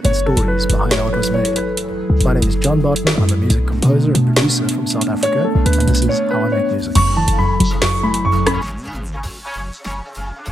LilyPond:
<<
  \new Staff \with { instrumentName = "Grand piano" } { \time 4/4 \key fis \minor \tempo 4 = 139 cis''8 a'8 b'4 cis''8 b'8 cis''8 b'8 | r1 | r1 | cis''8 a'8 b'4 cis''8 b'8 cis''8 r8 |
cis'''8 a''8 b''4 cis'''8 b''8 cis'''8 b''8 | }
  \new Staff \with { instrumentName = "Analog synth pad" } { \time 4/4 \key fis \minor <fis e' a'>1~ | <fis e' a'>1 | <a b d'>1~ | <a b d'>1 |
<fis e' a'>1 | }
  \new Staff \with { instrumentName = "Synth pluck" } { \clef bass \time 4/4 \key fis \minor r1 | r1 | r1 | r1 |
fis,8 e8 fis,8 fis8 fis,8 a8 fis,8 cis'8 | }
  \new Staff \with { instrumentName = "808-style bass" } { \clef bass \time 4/4 \key fis \minor fis,,8. fis,,8. fis,,2~ fis,,8~ | fis,,8 r16 cis,16 fis,,8 fis,,4.~ fis,,16 fis,8. | b,,8. b,8. b,2~ b,8~ | b,8 r16 b,,16 d,8 b,,8 r2 |
fis,,8. fis,,8. fis,,2~ fis,,8 | }
  \new DrumStaff \with { instrumentName = "Drums" } \drummode { \time 4/4 hh8. hh16 r8 hh8 <hh sn>8. hh16 r16 hh16 hh8 | hh4 hh8 hh8 hh8. hh16 sn8 hh8 | hh8. hh16 r8 hh8 <hh sn>8. hh16 r16 hh16 hh8 | hh4 \tuplet 3/2 { hh16 hh16 hh16 hh16 hh16 hh16 } r4 r4 |
<cymc hh>8. hh16 r8 hh8 <hh sn>8. hh16 r8 <hh ss>8 | }
>>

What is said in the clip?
and stories behind how it was made. My name is John Bartmann. I'm a music composer and producer from South Africa, and this is How I Make Music.